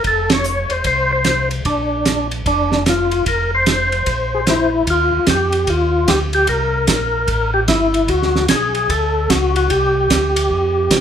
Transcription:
0.04 0.66 F1 medium
0.04 0.32 A4 medium
0.04 kick soft
0.04 ride soft
0.30 0.73 C#5 medium
0.30 snare medium
0.30 ride medium
0.44 hi-hat pedal soft
0.69 0.83 E1 medium
0.69 0.85 C5 medium
0.69 ride soft
0.84 1.61 C2 medium
0.84 1.11 C5 medium
0.84 kick soft
0.84 ride medium
1.12 1.49 C5 medium
1.24 snare soft
1.24 hi-hat pedal soft
1.24 ride medium
1.51 ride soft
1.65 2.42 A#1 medium
1.65 2.28 D4 medium
1.65 kick soft
1.65 ride soft
2.05 snare medium
2.05 hi-hat pedal soft
2.05 ride soft
2.31 ride soft
2.46 3.22 F1 medium
2.46 2.84 D4 medium
2.46 kick soft
2.46 ride soft
2.72 snare soft
2.86 3.25 F4 medium
2.86 snare medium
2.86 hi-hat pedal soft
2.86 ride medium
3.11 ride soft
3.26 4.03 F1 medium
3.26 3.51 A#4 medium
3.26 kick soft
3.26 ride medium
3.55 4.70 C5 medium
3.66 snare medium
3.66 hi-hat pedal soft
3.66 ride medium
3.92 ride soft
4.06 4.83 A#1 medium
4.06 kick soft
4.06 ride soft
4.34 4.41 G#4 medium
4.47 4.86 E4 medium
4.47 snare medium
4.47 hi-hat pedal soft
4.47 ride medium
4.87 5.11 D#2 medium
4.87 5.26 F4 medium
4.87 kick soft
4.87 ride medium
5.12 5.20 D#2 soft
5.27 5.66 F2 medium
5.27 5.70 G4 medium
5.27 kick soft
5.27 snare medium
5.27 hi-hat pedal soft
5.27 ride medium
5.52 ride soft
5.67 6.07 D#2 medium
5.67 6.10 F4 medium
5.67 kick soft
5.67 ride medium
6.08 6.47 D2 medium
6.08 6.20 G4 medium
6.08 kick soft
6.08 snare medium
6.08 hi-hat pedal soft
6.08 ride medium
6.33 6.48 G4 medium
6.33 ride soft
6.47 6.87 C2 medium
6.47 7.51 A#4 medium
6.47 kick soft
6.47 ride medium
6.87 7.27 A#1 medium
6.87 kick soft
6.87 snare medium
6.87 hi-hat pedal medium
6.87 ride medium
7.28 7.67 A1 medium
7.28 kick soft
7.28 ride soft
7.54 7.60 G4 medium
7.68 8.07 G1 medium
7.68 8.10 E4 medium
7.68 kick soft
7.68 snare medium
7.68 hi-hat pedal soft
7.68 ride medium
7.94 ride soft
8.08 8.48 D2 medium
8.08 8.46 F#4 medium
8.08 kick soft
8.08 ride soft
8.23 snare soft
8.36 snare soft
8.48 8.88 B1 medium
8.48 8.91 G#4 medium
8.48 kick soft
8.48 snare medium
8.48 hi-hat pedal medium
8.48 ride medium
8.75 ride soft
8.89 9.28 D2 medium
8.89 9.31 A4 medium
8.89 kick soft
8.89 ride medium
9.29 9.68 C#2 medium
9.29 9.55 F#4 medium
9.29 kick soft
9.29 snare medium
9.29 hi-hat pedal soft
9.29 ride medium
9.56 9.71 F#4 medium
9.56 ride soft
9.70 10.09 C2 medium
9.70 11.01 G4 medium
9.70 kick soft
9.70 ride medium
10.10 10.49 D2 medium
10.10 kick soft
10.10 snare medium
10.10 hi-hat pedal medium
10.10 ride medium
10.36 ride medium
10.50 10.89 F2 medium
10.50 kick soft
10.90 11.01 C3 medium
10.90 kick soft
10.90 snare medium
10.90 hi-hat pedal medium
10.90 ride medium

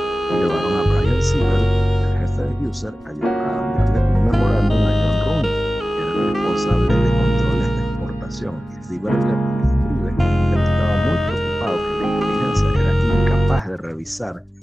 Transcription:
0.00 0.29 F3 medium
0.00 0.30 C4 medium
0.00 0.32 D#4 medium
0.00 0.49 G#4 loud
0.29 1.19 F3 medium
0.29 1.19 C4 medium
0.29 1.20 D#4 medium
0.33 1.21 G#4 medium
0.50 1.06 G#4 loud
0.86 1.01 G1 medium
1.04 1.34 F1 medium
1.04 2.14 A#4 medium
1.39 2.83 F#1 loud
1.39 2.59 A#3 medium
1.39 2.59 C#4 medium
1.39 2.58 F4 medium
1.43 2.60 F#4 medium
3.21 4.12 A#3 medium
3.21 4.12 C#4 medium
3.21 4.11 F4 medium
3.25 4.13 F#4 medium
3.60 3.77 A#4 medium
3.78 3.93 G#1 medium
3.78 3.96 C#5 medium
3.96 4.27 G1 medium
3.96 4.14 C5 medium
4.15 4.50 A#4 medium
4.31 5.75 G#1 loud
4.31 5.51 D#3 medium
4.31 5.51 G#3 medium
4.31 5.52 C4 medium
4.31 4.67 F4 medium
4.35 5.53 G4 medium
4.70 5.39 D#4 loud
5.43 5.82 A#4 loud
5.80 6.34 G#4 medium
6.14 6.88 D#3 medium
6.14 6.87 G#3 medium
6.14 6.90 C4 medium
6.18 6.90 F4 medium
6.35 6.85 G#4 loud
6.71 6.86 A#1 medium
6.88 8.42 A#1 medium
6.88 8.07 C#3 medium
6.88 8.07 G#3 medium
6.88 8.08 A#3 medium
6.88 7.95 A#4 loud
6.92 8.09 F4 medium
9.07 9.97 C#3 medium
9.07 9.98 G#3 medium
9.07 9.98 A#3 medium
9.11 9.99 F4 medium
9.64 9.82 C2 medium
9.82 10.12 E1 medium
10.17 11.61 F1 loud
10.17 11.36 D#3 medium
10.17 10.25 G3 medium
10.17 11.38 C4 medium
10.17 10.58 F4 medium
10.21 11.40 G#3 medium
10.21 11.38 F4 medium
10.56 11.31 D#4 medium
11.30 11.66 A#4 loud
11.66 12.17 G#4 medium
12.00 12.89 D#3 medium
12.00 12.90 G#3 medium
12.00 12.91 C4 medium
12.04 12.91 G5 medium
12.21 12.77 G#4 loud
12.56 12.71 G1 medium
12.75 13.05 F1 medium
12.75 13.59 A#4 loud
13.09 13.59 F#1 loud
13.09 13.59 C#3 medium
13.09 13.59 F#3 medium
13.09 13.59 A#3 medium
13.13 13.59 F4 medium

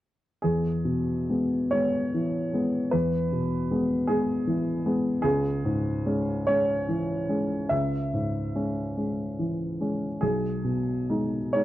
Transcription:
0.42 2.89 E2 soft
0.42 1.72 G#4 medium
0.85 1.56 B2 soft
1.29 1.69 G#3 soft
1.29 1.69 B3 soft
1.71 2.10 G#3 soft
1.71 2.10 B3 soft
1.71 2.92 C#5 medium
2.14 2.78 E3 soft
2.53 2.89 G#3 soft
2.53 2.89 B3 soft
2.91 5.20 E2 soft
2.91 4.07 B4 medium
3.32 3.93 B2 soft
3.71 4.05 G#3 soft
3.71 4.05 B3 soft
4.07 4.43 G#3 soft
4.07 4.43 B3 soft
4.07 5.20 G#4 medium
4.47 5.09 E3 soft
4.86 5.21 G#3 soft
4.86 5.21 B3 soft
5.22 7.67 C#2 soft
5.22 6.48 G#4 medium
5.65 6.32 G#2 soft
6.06 6.45 G#3 soft
6.06 6.45 C#4 soft
6.47 6.85 G#3 soft
6.47 6.85 C#4 soft
6.47 7.70 C#5 medium
6.89 7.54 E3 soft
7.29 7.67 G#3 soft
7.29 7.67 C#4 soft
7.69 10.18 C#2 soft
7.69 9.80 E5 medium
8.13 8.81 G#2 soft
8.55 8.93 G#3 soft
8.55 8.93 C#4 soft
8.97 9.35 G#3 soft
8.97 9.35 C#4 soft
9.39 10.06 E3 soft
9.81 10.18 G#3 soft
9.81 10.18 C#4 soft
10.21 11.64 B1 soft
10.21 11.53 G#4 medium
10.64 11.36 B2 soft
11.10 11.50 G#3 soft
11.10 11.50 D#4 soft
11.53 11.64 G#3 soft
11.53 11.64 D#4 soft
11.53 11.64 C#5 medium

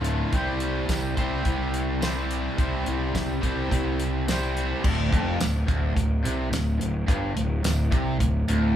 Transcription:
0.00 0.21 D1 medium
0.00 0.32 D2 medium
0.00 0.32 A2 medium
0.00 0.32 D3 medium
0.00 0.33 A3 medium
0.00 0.33 F4 medium
0.04 closed hi-hat medium
0.33 0.83 C2 medium
0.33 1.20 C3 medium
0.33 1.19 G3 medium
0.33 1.18 C4 medium
0.33 1.18 E4 medium
0.33 1.18 G4 medium
0.33 kick medium
0.33 closed hi-hat medium
0.37 1.16 C5 medium
0.60 closed hi-hat medium
0.89 1.15 C2 medium
0.89 kick medium
0.89 snare loud
0.89 closed hi-hat medium
0.89 tambourine loud
1.17 1.43 C2 medium
1.17 2.00 C3 medium
1.17 2.00 G3 medium
1.17 2.01 C4 medium
1.17 2.01 E4 medium
1.17 2.01 G4 medium
1.17 2.00 C5 medium
1.17 kick medium
1.17 closed hi-hat medium
1.45 2.46 C2 medium
1.45 kick medium
1.45 closed hi-hat medium
1.74 closed hi-hat medium
2.01 2.57 C3 medium
2.01 2.57 G3 medium
2.01 2.57 C4 medium
2.01 2.57 E4 medium
2.01 2.57 G4 medium
2.01 2.58 C5 medium
2.01 snare loud
2.01 closed hi-hat medium
2.01 tambourine loud
2.31 closed hi-hat medium
2.58 2.84 C2 medium
2.58 3.41 C3 medium
2.58 3.41 G3 medium
2.58 3.41 C4 medium
2.58 3.41 E4 medium
2.58 3.42 G4 medium
2.58 3.41 C5 medium
2.58 kick medium
2.58 closed hi-hat medium
2.86 3.12 C2 medium
2.86 closed hi-hat soft
3.15 3.40 C2 medium
3.15 kick medium
3.15 snare medium
3.15 closed hi-hat medium
3.15 tambourine medium
3.42 3.68 C2 medium
3.42 4.27 C3 medium
3.42 4.26 G3 medium
3.42 4.26 C4 medium
3.42 4.26 E4 medium
3.42 4.26 G4 medium
3.42 4.25 C5 medium
3.42 kick medium
3.42 closed hi-hat medium
3.71 4.72 C2 medium
3.71 kick medium
3.71 closed hi-hat medium
4.00 closed hi-hat medium
4.28 4.82 C3 medium
4.28 4.83 G3 medium
4.28 4.83 C4 medium
4.28 4.83 E4 medium
4.28 4.83 G4 medium
4.28 4.83 C5 medium
4.28 snare loud
4.28 closed hi-hat medium
4.28 tambourine loud
4.57 closed hi-hat medium
4.84 5.10 D1 medium
4.84 5.11 D2 medium
4.84 kick medium
4.84 crash loud
5.13 5.38 F1 loud
5.13 5.39 F2 medium
5.13 kick loud
5.13 closed hi-hat medium
5.41 5.67 D1 medium
5.41 5.63 D2 medium
5.41 snare loud
5.41 closed hi-hat medium
5.41 tambourine loud
5.67 5.94 D1 medium
5.67 5.94 D2 loud
5.67 kick loud
5.67 closed hi-hat medium
5.96 6.22 D1 medium
5.96 6.18 D2 medium
5.96 kick medium
5.96 closed hi-hat medium
6.24 6.51 C2 medium
6.24 6.51 C3 loud
6.24 closed hi-hat medium
6.51 6.79 D1 medium
6.51 6.74 D2 medium
6.51 snare loud
6.51 closed hi-hat loud
6.51 tambourine loud
6.80 7.07 D1 medium
6.80 7.02 D2 medium
6.80 closed hi-hat medium
7.07 7.34 G1 loud
7.07 7.35 G2 medium
7.07 kick loud
7.07 closed hi-hat medium
7.35 7.63 D1 medium
7.35 7.58 D2 medium
7.35 closed hi-hat medium
7.64 7.90 D1 medium
7.64 7.87 D2 medium
7.64 snare loud
7.64 closed hi-hat medium
7.64 tambourine loud
7.91 8.18 C2 medium
7.91 8.19 C3 loud
7.91 kick loud
7.91 closed hi-hat medium
8.19 8.47 D1 medium
8.19 8.42 D2 medium
8.19 kick medium
8.19 closed hi-hat medium
8.47 8.74 D1 medium
8.47 8.74 D2 loud
8.47 closed hi-hat medium

